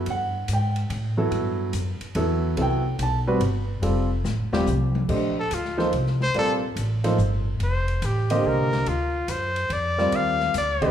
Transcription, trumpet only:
5.40 A4
5.54 F4
6.22 C5
6.39 A4
7.64 C5
8.06 G4
8.48 A#4
8.89 F4
9.31 C5
9.73 D5
10.16 F5
10.58 D5

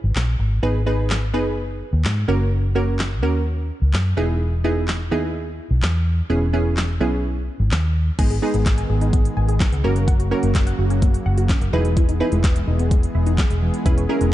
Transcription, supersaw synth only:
8.19 D#3 G#3 B3 G#4
9.84 C#3 F#3 A#3 F#4
11.73 E3 G#3 B3 G#4
13.86 C#3

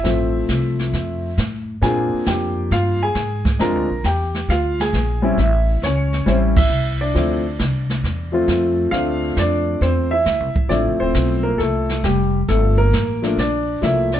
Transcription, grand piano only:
Already playing: E5
0.03 F3 A3 C4 E4
1.82 A#3 C4 D4 F4 G#4 G#5
2.27 G4 G5
2.72 F4 F5
3.03 G#4 G#5
3.59 G#3 C4 D4 F4 A#4 A#5
4.06 G4 G5
4.50 F4 F5
4.81 G#4 G#5
5.22 G3 C4 C#4 E4
5.39 E4 E5
5.84 C#4 C#5
6.26 G3 C4 C#4 E4 C5
6.57 E4 E5
7.01 D4 D5
7.14 F3 A3 C4 E4
8.32 F3 A3 C4 F4
8.91 A3 C4 D4 F4 F5
9.39 D4 D5
9.82 C4 C5
10.11 E4 E5
10.69 F3 A3 C4 D4 E4 D5
11.00 C4 C5
11.43 A#3 A#4
11.58 A3 A4
12.04 G3 G4
12.49 A3 A4
12.78 A#3 A#4
13.22 F3 A3 A#3 D4
13.39 D4 D5
13.81 F3 A3 A#3 E4 E5
14.14 D4 D5

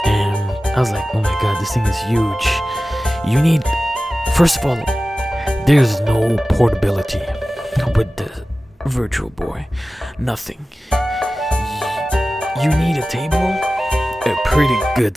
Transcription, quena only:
Already playing: A#5
0.64 G5
0.78 G5
0.95 A#5
1.25 C6
1.63 C6
1.71 A5
2.15 C6
3.67 A#5
3.96 C6
4.11 A#5
4.49 G5
4.60 F5
4.82 A#5
4.90 G5
10.92 F#5
11.39 A5
11.83 A5
12.12 A#5
12.43 G5
12.58 F5
12.74 G5
13.34 G5
13.79 A#5
14.23 A#5
14.53 C6
14.83 G5

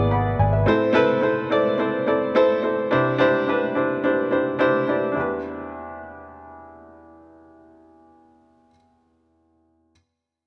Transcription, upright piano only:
Already playing: G#2 B3 E4 G#4 B4 D5
0.11 F#5 B5
0.39 D5 G#5
0.53 B4 E5
0.66 A2 C4 E4 A4 C5
0.93 C4 E4 A4 B4
1.21 C4 E4 A4 C5
1.50 C4 E4 A4 D5
1.78 C4 E4 A4 C5
2.06 C4 E4 A4 D5
2.35 C4 E4 A4 C5
2.63 C4 E4 A4 C5
2.91 C3 D4 E4 G4 C5
3.18 D4 E4 G4 C5
3.47 D4 E4 G4 B4
3.75 D4 E4 G4 C5
4.04 D4 E4 G4 C5
4.31 D4 E4 G4 C5
4.59 D4 E4 G4 C5
4.87 D4 E4 G4 D5
5.12 D4 E4
5.16 E2 G4 B4

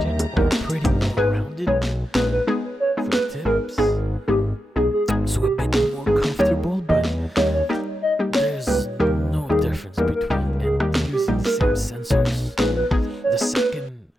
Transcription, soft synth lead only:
0.36 A#4
1.17 B4
1.67 C#5
2.15 B4
2.32 B4
2.80 C#5
3.13 B4
3.46 A#4
3.78 G#4
4.28 G4
4.76 G#4
4.93 G#4
5.41 G4
5.74 G#4
6.06 G#4
6.39 C#5
6.89 D#5
7.37 C#5
7.54 C#5
8.02 D#5
8.35 C#5
8.67 B4
9.00 A#4
9.50 G#4
9.98 A#4
10.15 A#4
10.63 G#4
11.13 G4
11.45 A#4
11.61 B4
12.11 C#5
12.59 B4
12.76 B4
13.24 C#5
13.56 B4

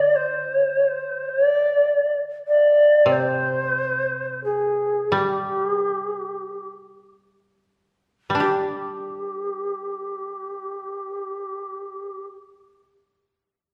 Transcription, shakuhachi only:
Already playing: D5
0.15 C5
1.28 D5
2.47 D5
3.11 C5
4.44 G#4
5.14 G4
5.72 G#4
5.83 G4
6.03 G#4
6.15 G4
8.41 G4

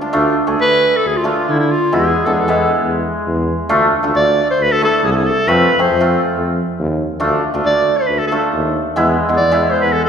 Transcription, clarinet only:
0.61 B4
0.97 A4
1.07 G#4
1.17 F4
1.26 F4
1.48 E4
1.60 E4
1.71 F4
1.95 G#4
2.26 A4
2.33 G#4
2.40 A4
4.16 D5
4.51 C5
4.62 B4
4.72 A4
4.84 A4
5.05 G#4
5.12 A4
5.16 G#4
5.26 A4
5.48 B4
5.82 C5
7.66 D5
7.97 C5
8.07 B4
8.19 A4
8.27 A4
9.37 D5
9.71 C5
9.79 B4 C5
9.93 A4
10.05 A4

